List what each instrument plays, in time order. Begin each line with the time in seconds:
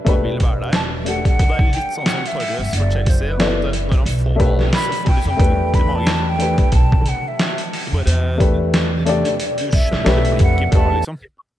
0.05 upright bass E1, upright piano A3 D4 G4 B4, kick, closed hi-hat
0.40 kick, closed hi-hat
0.73 flute A5, snare, closed hi-hat
1.05 upright piano A3 D4 G4 A4, flute F#5, closed hi-hat
1.25 flute F#5, kick, closed hi-hat
1.39 kick, closed hi-hat
1.59 kick
1.73 flute G5, closed hi-hat
1.95 flute F#5
2.06 snare, closed hi-hat
2.26 flute E5, closed hi-hat
2.40 open hi-hat
2.59 upright bass G1, flute E5
2.73 upright bass F#1, flute D5, closed hi-hat
3.06 flute C5, kick, closed hi-hat
3.28 flute B4
3.37 upright piano B3 E4 A4 D5, snare, closed hi-hat
3.73 closed hi-hat
3.92 kick, closed hi-hat
4.06 upright bass B1, closed hi-hat
4.36 upright piano A3 D4 G4 B4, kick, closed hi-hat
4.59 snare
4.73 flute B5, snare, closed hi-hat
4.92 closed hi-hat
5.06 flute G5, kick, open hi-hat
5.25 upright bass F2, flute G5
5.37 upright bass E2, upright piano A3 D4 G4, kick, closed hi-hat
5.41 upright piano B4
5.74 flute B5, kick, closed hi-hat
5.95 flute A5
6.07 snare, closed hi-hat
6.29 flute G5
6.38 upright piano A3 D4 G4 B4, closed hi-hat
6.58 flute G5, kick, closed hi-hat
6.72 upright bass B1, flute A5, kick, closed hi-hat
6.92 kick
7.06 flute F#5, closed hi-hat
7.28 flute E5
7.39 snare, closed hi-hat
7.58 closed hi-hat
7.73 open hi-hat
7.92 upright bass F2
8.07 upright bass E2, closed hi-hat
8.38 upright piano A3 D4 G4 B4, kick, closed hi-hat
8.74 snare, closed hi-hat
9.06 upright piano A3 D4 G4 D5, closed hi-hat
9.25 closed hi-hat
9.40 closed hi-hat
9.58 closed hi-hat
9.73 upright bass D2, flute E5, kick, closed hi-hat
9.93 upright bass C2, snare
10.04 upright bass B1, upright piano A3 D4 G4 B4, flute E5, snare, closed hi-hat
10.25 closed hi-hat
10.39 upright bass F2, flute F#5, kick, closed hi-hat
10.71 upright bass E2, upright piano A3 D4 G4, flute A5, kick, closed hi-hat
10.75 upright piano B4